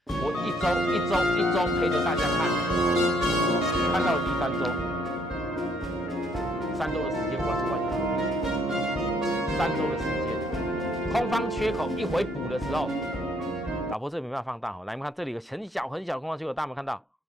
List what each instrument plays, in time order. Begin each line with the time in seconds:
0.09 tuba A#1, trombone section A#2 F4, trumpet section C#5, glockenspiel C#6, concert bass drum, snare, crash
0.35 french horn section F3 A#3 F4, trumpet section D#5, glockenspiel D#6
0.49 snare
0.61 tuba F2, trumpet section F5, glockenspiel F6, concert bass drum
0.87 french horn section F3 A#3 F4, trumpet section D#5, glockenspiel D#6, snare
1.13 tuba A#1, trumpet section F5, glockenspiel F6, concert bass drum, snare
1.38 french horn section F3 A#3 F4, trumpet section F#5, glockenspiel F#6, snare
1.54 snare
1.64 tuba F2, trumpet section F5, glockenspiel F6, concert bass drum, snare
1.91 french horn section F3 A#3 F4, trumpet section D#5, glockenspiel D#6
2.17 tuba A#1, trumpet section C#5, glockenspiel C#6, concert bass drum, snare
2.42 french horn section F3 A#3 F4, trumpet section C5, glockenspiel C6
2.57 snare
2.68 tuba F2, trumpet section C#5, glockenspiel C#6, concert bass drum
2.95 french horn section F3 A#3 F4, trumpet section F5, glockenspiel F6, snare
3.21 tuba A#1, trumpet section C#5, glockenspiel C#6, concert bass drum, snare
3.48 french horn section F3 A#3 F4, snare
3.61 trumpet section D#5, glockenspiel D#6, snare
3.73 tuba F2, trumpet section F4 C#5, glockenspiel C#6, concert bass drum, snare
3.99 french horn section F3 A#3 F4, trumpet section A#4 F5, glockenspiel F6
4.26 tuba A#1, euphonium C#4, trumpet section A#4, concert bass drum, snare, crash
4.51 french horn section F3 C#4 F4, trumpet section F5, snare
4.66 snare
4.77 tuba F2, euphonium A#3, trumpet section D#5, concert bass drum
5.03 french horn section F3 C#4 F4, trumpet section C#5, snare
5.29 tuba A#1, euphonium D#4, trumpet section C5, concert bass drum
5.56 french horn section F3 C#4 F4, trumpet section A#4, snare
5.82 tuba F2, euphonium C#4, concert bass drum, snare
6.08 french horn section F3 C#4 F4, euphonium D#4, trumpet section G#4, snare
6.22 snare
6.34 tuba C2, euphonium F4, trumpet section A4, concert bass drum, snare
6.60 french horn section F3 D#4 F4, trumpet section A#4, snare
6.74 snare
6.86 tuba C2, euphonium D#4, trumpet section C5, concert bass drum
7.13 french horn section F3 D#4 F4, trumpet section A4, snare
7.38 tuba C2, euphonium F4, trumpet section A4, concert bass drum
7.65 french horn section F3 D#4 F4, snare
7.78 trumpet section A#4
7.90 tuba C2, euphonium D#4, trumpet section F4, concert bass drum, snare
8.17 french horn section F3 D#4 F4, trumpet section A#4, snare
8.30 snare
8.43 tuba C#2, euphonium C#4, trumpet section A#4, concert bass drum, snare, crash
8.69 french horn section F3 C#4 F4, trumpet section F5, snare
8.82 snare
8.95 tuba C#2, euphonium A#3, trumpet section D#5, concert bass drum
9.21 french horn section F3 C#4 F4, trumpet section C#5, snare
9.47 tuba D#2, trumpet section C5, concert bass drum
9.74 french horn section F#3 C4 D#4, trumpet section A#4, snare
10.00 tuba D#2, euphonium C4, trumpet section C5, concert bass drum, snare
10.26 french horn section F#3 C4 D#4, trumpet section C5, snare
10.40 snare
10.52 tuba F2, euphonium A3, trumpet section F4, concert bass drum, snare
10.79 french horn section F3 A3 C4, snare
10.92 snare
11.05 tuba C2, concert bass drum
11.31 french horn section F3 A3 C4, snare
11.57 tuba F2, concert bass drum, snare
11.84 french horn section F3 A3 C4
12.09 tuba C2, trumpet section F4, concert bass drum, snare
12.35 french horn section F3 A3 C4, trumpet section A#4
12.61 tuba A#1, euphonium C#4, trumpet section A#4, concert bass drum, snare, crash
12.87 french horn section F3 A#3 C#4, trumpet section F5, snare
13.01 snare
13.13 tuba F2, euphonium A#3, trumpet section D#5, concert bass drum
13.39 french horn section F3 A#3 C#4, trumpet section C#5, snare
13.66 tuba A#1, euphonium D#4, trumpet section C5, concert bass drum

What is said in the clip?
我一周一周一周陪着大家看，看到了第三周，三周的时间，我还说外资那时候赔钱。三周的时间，空方缺口一回补的时候。打破这里没办法放大哦，来，我们看这里有很小很小的空方缺口，大家有没有看到？